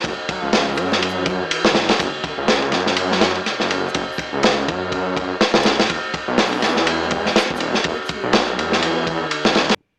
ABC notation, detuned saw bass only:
X:1
M:4/4
L:1/16
Q:"Swing 16ths" 1/4=123
K:Emix
V:1 name="Detuned saw bass" clef=bass
F,,, z2 C,,3 F,,4- F,, z2 F,,,2 z | F,,, z2 C,,3 F,,4- F,, z2 F,,,2 z | F,,, z2 C,,3 F,,4- F,, z2 C,,2 A,,, | E,,, z2 B,,,3 E,,4- E,, z2 E,,,2 z |
E,,, z2 B,,,3 E,,4- E,, z2 E,,,2 z |]